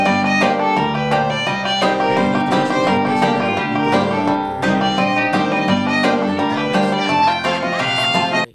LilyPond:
<<
  \new Staff \with { instrumentName = "Fiddle" } { \time 4/4 \key g \minor \tempo 4 = 171 d''8 ees''8 c''8 a'8 bes'8 b'8 c''8 d''8 | ees''8 d''8 c''8 bes'8 c''8 ees'8 g'8 c''8 | bes'8 a'8 g'8 f'8 g'8 bes'8 c''8 a'8 | r4. d''8 ees''8 g'8 c''8 ees''8 |
d''8 ees''8 c''8 a'8 bes'8 b'8 c''8 d''8 | a''8 g''8 f''8 ees''8 f''4. ees''8 | }
  \new Staff \with { instrumentName = "Mandolin" } { \time 4/4 \key g \minor r4 <bes g' d'' g''>16 r4. r16 <bes g' d'' g''>16 r8. | r4 <c' g' ees'' g''>16 r4. r16 <c' g' ees'' g''>16 r8. | r4 <bes g' d'' g''>16 r4. r16 <bes g' d'' g''>16 r8. | r4 <c' g' ees'' g''>16 r4. r16 <c' g' ees'' g''>16 r8. |
r4 <bes g' d'' g''>16 r4. r16 <bes g' d'' g''>16 r8. | r4 <c' f' c'' a''>16 r4. r16 <c' f' c'' a''>16 r8. | }
  \new Staff \with { instrumentName = "Five-string banjo" } { \time 4/4 \key g \minor g8 d'8 g'8 d'8 g8 g'8 d'8 g8 | g8 g'8 g8 g'8 g8 g'8 g8 g'8 | g8 g'8 g8 g'8 g8 g'8 g8 g'8 | g4 ees'8 g'8 c'8 ees'8 g'8 g8 |
g8 d'8 g'8 d'8 g8 g'8 d'8 g8 | a8 f'8 a8 f'8 g'8 a8 f'8 a8 | }
  \new Staff \with { instrumentName = "Steel-string acoustic guitar" } { \time 4/4 \key g \minor << { r4 <g bes d' g'>4 r2 | r4 <ees g c' g'>4 r4 <ees g c' g'>4 | r4 <g bes d' g'>4 r4 <g bes d' g'>4 | r4 <ees g c' g'>4 r4 <ees g c' g'>4 |
r4 <g bes d' g'>8 <d' g'>8 r4 <g bes d' g'>4 | r4 <f a c' f'>8 <c' f'>8 r4 <f a c' f'>8 <c' f'>8 | } \\ { g,2 a,4 bes,4 | c2 g,2 | g,2 d2 | c2 g,2 |
g,2 d2 | f,2 c2 | } >> }
  \new Staff \with { instrumentName = "Upright bass" } { \clef bass \time 4/4 \key g \minor g,,2 d,2 | c,2 g,,2 | g,,2 d,2 | c,4 c,4 bes,,4 a,,4 |
g,,2 d,2 | f,,2 bes,,4 a,,4 | }
>>